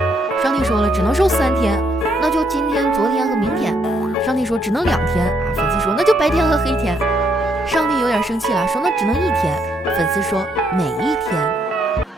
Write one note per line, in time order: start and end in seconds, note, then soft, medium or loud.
0.00 0.27 E4 medium
0.00 0.27 F#4 medium
0.00 0.27 A4 medium
0.00 0.27 C#5 medium
0.00 0.30 D#5 medium
0.28 0.58 E4 soft
0.28 0.58 E4 medium
0.28 0.57 F#4 soft
0.28 0.58 A4 medium
0.28 0.61 C#5 medium
0.57 2.01 C#2 medium
0.57 0.98 E4 medium
0.57 0.99 F#4 medium
0.57 0.97 A4 medium
0.57 0.98 C#5 medium
0.62 1.27 F#4 medium
0.62 1.34 D#5 loud
0.99 1.29 E4 soft
0.99 1.28 F#4 soft
0.99 1.29 A4 soft
1.29 1.70 E4 medium
1.29 1.99 E4 medium
1.29 1.70 F#4 medium
1.29 1.69 A4 medium
1.29 1.70 C#5 medium
1.34 2.05 C#5 medium
1.70 2.00 E4 soft
1.70 2.00 F#4 soft
1.70 2.01 A4 medium
2.00 2.94 A1 medium
2.00 2.42 E4 medium
2.00 2.41 G#4 medium
2.00 2.40 A4 medium
2.00 2.41 C#5 medium
2.05 2.70 E4 medium
2.05 2.77 B4 medium
2.41 2.71 E4 soft
2.41 2.72 G#4 soft
2.41 2.72 A4 soft
2.71 3.41 C#4 medium
2.71 3.13 E4 medium
2.71 3.12 A4 medium
2.71 3.12 C#5 medium
2.76 3.26 A4 medium
3.13 3.42 E4 soft
3.13 3.43 A4 soft
3.26 3.47 G#4 medium
3.42 4.87 E2 medium
3.42 4.12 A3 medium
3.42 3.84 E4 medium
3.42 4.12 F#4 medium
3.42 3.84 G#4 medium
3.42 3.82 A4 medium
3.42 3.84 C#5 medium
3.83 4.13 E4 soft
3.83 4.14 G#4 soft
3.83 4.14 A4 medium
4.14 4.55 E4 medium
4.14 4.54 G#4 medium
4.14 4.53 A4 medium
4.14 4.55 C#5 medium
4.55 4.83 E4 soft
4.55 4.84 G#4 medium
4.55 4.85 A4 medium
4.84 5.78 E1 medium
4.84 5.26 E4 medium
4.84 5.25 G#4 medium
4.84 5.26 B4 medium
4.84 5.24 D5 medium
4.84 5.58 F#5 medium
4.89 5.55 B4 medium
5.25 5.56 E4 soft
5.25 5.55 G#4 soft
5.25 5.56 D5 medium
5.56 5.97 E4 medium
5.56 5.96 G#4 medium
5.56 5.97 B4 medium
5.56 5.95 D5 medium
5.56 5.99 E5 medium
5.96 6.27 E4 soft
5.96 6.27 F#4 medium
5.96 6.28 G#4 soft
5.96 6.28 D5 medium
5.96 6.29 D5 loud
6.27 7.70 B1 medium
6.27 6.69 E4 medium
6.27 6.68 G#4 medium
6.27 6.96 G#4 medium
6.27 6.68 B4 medium
6.27 6.67 D5 medium
6.27 6.96 E5 medium
6.68 6.99 E4 soft
6.68 7.00 G#4 soft
6.68 6.99 D5 soft
7.00 7.41 E4 medium
7.00 7.40 G#4 medium
7.00 7.68 G#4 medium
7.00 7.40 B4 medium
7.00 7.74 D5 medium
7.00 7.39 D5 medium
7.40 7.70 E4 soft
7.40 7.70 G#4 soft
7.40 7.71 D5 soft
7.70 8.63 A1 medium
7.70 8.12 E4 medium
7.70 8.12 G#4 medium
7.70 8.10 A4 medium
7.70 8.12 C#5 medium
7.70 8.13 B5 loud
7.74 8.11 E5 medium
8.12 8.42 E4 soft
8.12 8.42 G#4 soft
8.12 8.42 A4 medium
8.12 8.22 D#5 medium
8.12 8.22 B5 loud
8.42 8.83 E4 medium
8.42 8.82 A4 medium
8.42 8.83 C#5 medium
8.42 8.81 C#5 medium
8.42 8.85 A5 medium
8.83 9.13 E4 soft
8.83 9.14 G#4 soft
8.83 9.14 A4 soft
8.83 9.13 B4 medium
8.83 9.15 G#5 loud
9.13 10.55 E2 medium
9.13 9.54 E4 medium
9.13 9.53 A4 medium
9.13 9.54 C#5 medium
9.13 9.81 C#5 medium
9.13 9.26 G#5 loud
9.26 9.87 A5 loud
9.54 9.84 E4 soft
9.54 9.84 A4 medium
9.84 10.25 E4 medium
9.84 10.24 G#4 medium
9.84 10.23 A4 medium
9.84 10.25 C#5 medium
9.84 10.53 C#5 medium
9.84 10.40 G#5 medium
10.24 10.55 E4 soft
10.24 10.55 G#4 soft
10.24 10.55 A4 soft
10.40 10.59 F#5 medium
10.55 11.48 B1 loud
10.55 10.96 E4 medium
10.55 10.96 F#4 medium
10.55 10.95 A4 medium
10.55 10.96 B4 medium
10.55 10.98 F#5 loud
10.96 11.25 E4 soft
10.96 11.26 F#4 soft
10.96 11.26 A4 medium
10.96 11.29 F#5 medium
11.00 11.27 A4 medium
11.26 11.67 E4 medium
11.26 11.66 F#4 medium
11.26 11.65 A4 medium
11.26 11.67 B4 medium
11.30 11.66 A4 medium
11.30 11.70 E5 medium
11.67 11.98 E4 soft
11.67 11.97 F#4 soft
11.67 11.97 A4 soft
11.71 11.98 F#4 medium
11.71 12.01 D#5 medium
11.97 12.03 B1 medium
11.97 12.03 D#4 medium
11.97 12.03 F#4 medium
11.97 12.03 A4 medium
11.97 12.03 B4 medium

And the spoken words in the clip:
上帝说了：“只能瘦三天，那就今天、昨天和明天。”上帝说：“只能两天啊！”粉丝说：“那就白天和黑天。”上帝有点生气了，说：“那只能一天。”粉丝说：“每一天。”